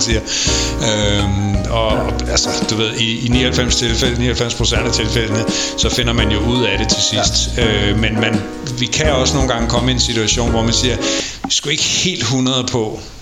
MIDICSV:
0, 0, Header, 1, 5, 480
1, 0, Start_track
1, 0, Tempo, 714286
1, 1279, Time_signature, 4, 2, 24, 8
1, 7527, End_track
2, 0, Start_track
2, 0, Title_t, "Grand piano"
2, 0, Program_c, 0, 0
2, 0, Control_c, 0, 64, 127
2, 0, Note_on_c, 0, 61, 75
2, 0, Note_on_c, 0, 63, 72
2, 0, Note_on_c, 0, 67, 67
2, 0, Note_on_c, 0, 70, 84
2, 237, Note_off_c, 0, 61, 0
2, 240, Note_off_c, 0, 63, 0
2, 243, Note_off_c, 0, 67, 0
2, 247, Note_off_c, 0, 70, 0
2, 306, Note_on_c, 0, 61, 74
2, 314, Note_on_c, 0, 63, 69
2, 317, Note_on_c, 0, 67, 67
2, 324, Note_on_c, 0, 70, 79
2, 559, Note_on_c, 0, 82, 65
2, 782, Note_off_c, 0, 82, 0
2, 800, Note_on_c, 0, 80, 66
2, 920, Note_off_c, 0, 80, 0
2, 929, Note_on_c, 0, 79, 59
2, 1031, Note_off_c, 0, 79, 0
2, 1039, Note_on_c, 0, 75, 61
2, 1150, Note_off_c, 0, 61, 0
2, 1154, Note_off_c, 0, 63, 0
2, 1156, Note_off_c, 0, 67, 0
2, 1159, Note_off_c, 0, 70, 0
2, 1262, Note_off_c, 0, 75, 0
2, 1271, Note_on_c, 0, 59, 76
2, 1277, Note_on_c, 0, 63, 69
2, 1284, Note_on_c, 0, 66, 68
2, 1288, Control_c, 0, 64, 0
2, 1293, Note_on_c, 0, 70, 78
2, 1411, Control_c, 0, 64, 127
2, 1591, Note_off_c, 0, 59, 0
2, 1595, Note_off_c, 0, 63, 0
2, 1598, Note_off_c, 0, 66, 0
2, 1603, Note_off_c, 0, 70, 0
2, 1638, Note_on_c, 0, 59, 71
2, 1645, Note_on_c, 0, 63, 68
2, 1652, Note_on_c, 0, 66, 71
2, 1658, Note_on_c, 0, 70, 87
2, 2158, Note_off_c, 0, 59, 0
2, 2162, Note_off_c, 0, 63, 0
2, 2166, Note_off_c, 0, 66, 0
2, 2168, Note_off_c, 0, 70, 0
2, 2227, Note_on_c, 0, 59, 75
2, 2234, Note_on_c, 0, 63, 72
2, 2239, Note_on_c, 0, 66, 64
2, 2248, Note_on_c, 0, 68, 83
2, 3071, Note_off_c, 0, 59, 0
2, 3075, Note_off_c, 0, 63, 0
2, 3077, Note_off_c, 0, 66, 0
2, 3082, Note_off_c, 0, 68, 0
2, 3192, Note_on_c, 0, 61, 72
2, 3195, Note_on_c, 0, 63, 68
2, 3203, Note_on_c, 0, 67, 69
2, 3209, Control_c, 0, 64, 0
2, 3209, Note_on_c, 0, 70, 81
2, 3327, Control_c, 0, 64, 127
2, 3512, Note_off_c, 0, 61, 0
2, 3514, Note_off_c, 0, 63, 0
2, 3518, Note_off_c, 0, 67, 0
2, 3521, Note_off_c, 0, 70, 0
2, 3556, Note_on_c, 0, 61, 84
2, 3563, Note_on_c, 0, 63, 74
2, 3571, Note_on_c, 0, 67, 71
2, 3576, Note_on_c, 0, 70, 80
2, 4078, Note_off_c, 0, 61, 0
2, 4081, Note_off_c, 0, 63, 0
2, 4085, Note_off_c, 0, 67, 0
2, 4088, Note_off_c, 0, 70, 0
2, 4149, Note_on_c, 0, 61, 80
2, 4154, Note_on_c, 0, 63, 72
2, 4162, Note_on_c, 0, 67, 68
2, 4168, Note_on_c, 0, 70, 87
2, 4401, Note_on_c, 0, 82, 64
2, 4521, Note_off_c, 0, 82, 0
2, 4533, Note_on_c, 0, 79, 67
2, 4634, Note_off_c, 0, 79, 0
2, 4642, Note_on_c, 0, 75, 69
2, 4992, Note_off_c, 0, 61, 0
2, 4995, Note_off_c, 0, 63, 0
2, 4998, Note_off_c, 0, 67, 0
2, 5002, Note_off_c, 0, 70, 0
2, 5094, Note_off_c, 0, 75, 0
2, 5108, Note_on_c, 0, 59, 75
2, 5118, Note_on_c, 0, 63, 72
2, 5123, Note_on_c, 0, 66, 70
2, 5130, Control_c, 0, 64, 0
2, 5130, Note_on_c, 0, 70, 85
2, 5240, Control_c, 0, 64, 127
2, 5431, Note_off_c, 0, 59, 0
2, 5435, Note_off_c, 0, 63, 0
2, 5438, Note_off_c, 0, 66, 0
2, 5442, Note_off_c, 0, 70, 0
2, 5479, Note_on_c, 0, 59, 78
2, 5486, Note_on_c, 0, 63, 70
2, 5492, Note_on_c, 0, 66, 71
2, 5499, Note_on_c, 0, 70, 87
2, 5999, Note_off_c, 0, 59, 0
2, 6003, Note_off_c, 0, 63, 0
2, 6006, Note_off_c, 0, 66, 0
2, 6009, Note_off_c, 0, 70, 0
2, 6071, Note_on_c, 0, 59, 80
2, 6076, Note_on_c, 0, 63, 70
2, 6084, Note_on_c, 0, 66, 73
2, 6088, Note_on_c, 0, 68, 86
2, 6913, Note_off_c, 0, 59, 0
2, 6915, Note_off_c, 0, 63, 0
2, 6919, Note_off_c, 0, 66, 0
2, 6921, Note_off_c, 0, 68, 0
2, 7026, Note_on_c, 0, 61, 75
2, 7032, Note_on_c, 0, 64, 67
2, 7039, Note_on_c, 0, 68, 70
2, 7046, Note_on_c, 0, 70, 86
2, 7048, Control_c, 0, 64, 0
2, 7169, Control_c, 0, 64, 127
2, 7349, Note_off_c, 0, 61, 0
2, 7352, Note_off_c, 0, 64, 0
2, 7355, Note_off_c, 0, 68, 0
2, 7359, Note_off_c, 0, 70, 0
2, 7394, Note_on_c, 0, 61, 80
2, 7403, Note_on_c, 0, 64, 78
2, 7410, Note_on_c, 0, 68, 70
2, 7414, Note_on_c, 0, 73, 86
2, 7527, Note_off_c, 0, 61, 0
2, 7527, Note_off_c, 0, 64, 0
2, 7527, Note_off_c, 0, 68, 0
2, 7527, Note_off_c, 0, 73, 0
2, 7527, End_track
3, 0, Start_track
3, 0, Title_t, "Fingered electric bass"
3, 0, Program_c, 1, 33
3, 318, Note_on_c, 1, 34, 78
3, 515, Note_off_c, 1, 34, 0
3, 686, Note_on_c, 1, 35, 68
3, 777, Note_off_c, 1, 35, 0
3, 797, Note_on_c, 1, 37, 84
3, 904, Note_off_c, 1, 37, 0
3, 1035, Note_on_c, 1, 34, 86
3, 1233, Note_off_c, 1, 34, 0
3, 1278, Note_on_c, 1, 35, 97
3, 1582, Note_off_c, 1, 35, 0
3, 2235, Note_on_c, 1, 39, 83
3, 2434, Note_off_c, 1, 39, 0
3, 2609, Note_on_c, 1, 35, 82
3, 2699, Note_off_c, 1, 35, 0
3, 2716, Note_on_c, 1, 37, 83
3, 2914, Note_off_c, 1, 37, 0
3, 3088, Note_on_c, 1, 34, 84
3, 3179, Note_off_c, 1, 34, 0
3, 3198, Note_on_c, 1, 35, 106
3, 3502, Note_off_c, 1, 35, 0
3, 4047, Note_on_c, 1, 34, 86
3, 4139, Note_off_c, 1, 34, 0
3, 4158, Note_on_c, 1, 37, 78
3, 4356, Note_off_c, 1, 37, 0
3, 4530, Note_on_c, 1, 34, 69
3, 4620, Note_off_c, 1, 34, 0
3, 4879, Note_on_c, 1, 34, 96
3, 5076, Note_off_c, 1, 34, 0
3, 5121, Note_on_c, 1, 35, 107
3, 5424, Note_off_c, 1, 35, 0
3, 6080, Note_on_c, 1, 39, 85
3, 6277, Note_off_c, 1, 39, 0
3, 6448, Note_on_c, 1, 34, 84
3, 6539, Note_off_c, 1, 34, 0
3, 6557, Note_on_c, 1, 35, 83
3, 6755, Note_off_c, 1, 35, 0
3, 6928, Note_on_c, 1, 28, 90
3, 7019, Note_off_c, 1, 28, 0
3, 7040, Note_on_c, 1, 30, 101
3, 7343, Note_off_c, 1, 30, 0
3, 7527, End_track
4, 0, Start_track
4, 0, Title_t, "Muted fingered electric bass strokes"
4, 3921, Note_on_c, 9, 29, 43
4, 3988, Note_off_c, 9, 29, 0
4, 7527, End_track
5, 0, Start_track
5, 0, Title_t, "Drums"
5, 68, Note_on_c, 9, 42, 60
5, 78, Note_on_c, 9, 36, 92
5, 136, Note_off_c, 9, 42, 0
5, 145, Note_off_c, 9, 36, 0
5, 316, Note_on_c, 9, 36, 90
5, 323, Note_on_c, 9, 42, 88
5, 384, Note_off_c, 9, 36, 0
5, 390, Note_off_c, 9, 42, 0
5, 453, Note_on_c, 9, 37, 36
5, 521, Note_off_c, 9, 37, 0
5, 557, Note_on_c, 9, 42, 68
5, 625, Note_off_c, 9, 42, 0
5, 797, Note_on_c, 9, 42, 87
5, 801, Note_on_c, 9, 37, 104
5, 864, Note_off_c, 9, 42, 0
5, 868, Note_off_c, 9, 37, 0
5, 1036, Note_on_c, 9, 36, 84
5, 1040, Note_on_c, 9, 46, 73
5, 1103, Note_off_c, 9, 36, 0
5, 1107, Note_off_c, 9, 46, 0
5, 1274, Note_on_c, 9, 42, 75
5, 1277, Note_on_c, 9, 36, 101
5, 1342, Note_off_c, 9, 42, 0
5, 1345, Note_off_c, 9, 36, 0
5, 1518, Note_on_c, 9, 42, 70
5, 1585, Note_off_c, 9, 42, 0
5, 1648, Note_on_c, 9, 42, 55
5, 1715, Note_off_c, 9, 42, 0
5, 1751, Note_on_c, 9, 42, 81
5, 1760, Note_on_c, 9, 38, 119
5, 1819, Note_off_c, 9, 42, 0
5, 1827, Note_off_c, 9, 38, 0
5, 1989, Note_on_c, 9, 42, 65
5, 2056, Note_off_c, 9, 42, 0
5, 2236, Note_on_c, 9, 36, 95
5, 2238, Note_on_c, 9, 42, 88
5, 2303, Note_off_c, 9, 36, 0
5, 2306, Note_off_c, 9, 42, 0
5, 2476, Note_on_c, 9, 36, 78
5, 2476, Note_on_c, 9, 42, 67
5, 2543, Note_off_c, 9, 36, 0
5, 2543, Note_off_c, 9, 42, 0
5, 2718, Note_on_c, 9, 42, 87
5, 2722, Note_on_c, 9, 38, 104
5, 2785, Note_off_c, 9, 42, 0
5, 2789, Note_off_c, 9, 38, 0
5, 2961, Note_on_c, 9, 46, 73
5, 3028, Note_off_c, 9, 46, 0
5, 3196, Note_on_c, 9, 42, 82
5, 3198, Note_on_c, 9, 36, 99
5, 3263, Note_off_c, 9, 42, 0
5, 3265, Note_off_c, 9, 36, 0
5, 3440, Note_on_c, 9, 42, 71
5, 3507, Note_off_c, 9, 42, 0
5, 3570, Note_on_c, 9, 42, 55
5, 3637, Note_off_c, 9, 42, 0
5, 3676, Note_on_c, 9, 42, 80
5, 3684, Note_on_c, 9, 38, 107
5, 3743, Note_off_c, 9, 42, 0
5, 3751, Note_off_c, 9, 38, 0
5, 3811, Note_on_c, 9, 42, 59
5, 3878, Note_off_c, 9, 42, 0
5, 3911, Note_on_c, 9, 42, 60
5, 3919, Note_on_c, 9, 36, 92
5, 3978, Note_off_c, 9, 42, 0
5, 3987, Note_off_c, 9, 36, 0
5, 4158, Note_on_c, 9, 36, 96
5, 4163, Note_on_c, 9, 42, 82
5, 4225, Note_off_c, 9, 36, 0
5, 4230, Note_off_c, 9, 42, 0
5, 4298, Note_on_c, 9, 38, 34
5, 4365, Note_off_c, 9, 38, 0
5, 4401, Note_on_c, 9, 42, 69
5, 4468, Note_off_c, 9, 42, 0
5, 4641, Note_on_c, 9, 42, 85
5, 4646, Note_on_c, 9, 38, 105
5, 4708, Note_off_c, 9, 42, 0
5, 4713, Note_off_c, 9, 38, 0
5, 4877, Note_on_c, 9, 36, 77
5, 4884, Note_on_c, 9, 46, 75
5, 4945, Note_off_c, 9, 36, 0
5, 4951, Note_off_c, 9, 46, 0
5, 5116, Note_on_c, 9, 42, 74
5, 5119, Note_on_c, 9, 36, 98
5, 5183, Note_off_c, 9, 42, 0
5, 5186, Note_off_c, 9, 36, 0
5, 5361, Note_on_c, 9, 42, 72
5, 5428, Note_off_c, 9, 42, 0
5, 5491, Note_on_c, 9, 42, 55
5, 5559, Note_off_c, 9, 42, 0
5, 5596, Note_on_c, 9, 42, 81
5, 5605, Note_on_c, 9, 38, 107
5, 5664, Note_off_c, 9, 42, 0
5, 5672, Note_off_c, 9, 38, 0
5, 5730, Note_on_c, 9, 42, 56
5, 5797, Note_off_c, 9, 42, 0
5, 5834, Note_on_c, 9, 42, 62
5, 5901, Note_off_c, 9, 42, 0
5, 6079, Note_on_c, 9, 36, 84
5, 6085, Note_on_c, 9, 42, 84
5, 6146, Note_off_c, 9, 36, 0
5, 6152, Note_off_c, 9, 42, 0
5, 6217, Note_on_c, 9, 38, 36
5, 6285, Note_off_c, 9, 38, 0
5, 6318, Note_on_c, 9, 36, 82
5, 6318, Note_on_c, 9, 42, 68
5, 6385, Note_off_c, 9, 36, 0
5, 6386, Note_off_c, 9, 42, 0
5, 6452, Note_on_c, 9, 38, 28
5, 6519, Note_off_c, 9, 38, 0
5, 6560, Note_on_c, 9, 42, 86
5, 6564, Note_on_c, 9, 38, 101
5, 6627, Note_off_c, 9, 42, 0
5, 6631, Note_off_c, 9, 38, 0
5, 6803, Note_on_c, 9, 46, 72
5, 6870, Note_off_c, 9, 46, 0
5, 7039, Note_on_c, 9, 36, 106
5, 7039, Note_on_c, 9, 42, 76
5, 7106, Note_off_c, 9, 36, 0
5, 7106, Note_off_c, 9, 42, 0
5, 7281, Note_on_c, 9, 42, 69
5, 7348, Note_off_c, 9, 42, 0
5, 7413, Note_on_c, 9, 42, 54
5, 7480, Note_off_c, 9, 42, 0
5, 7527, End_track
0, 0, End_of_file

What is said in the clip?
siger. Øhm, og, og altså, du ved, i, i 99 tilfælde, 99 procent af tilfældene, så finder man jo ud af det til sidst. Ja. Øh, men man, vi kan også nogle gange komme i en situation, hvor man siger, vi skulle ikke helt 100 på,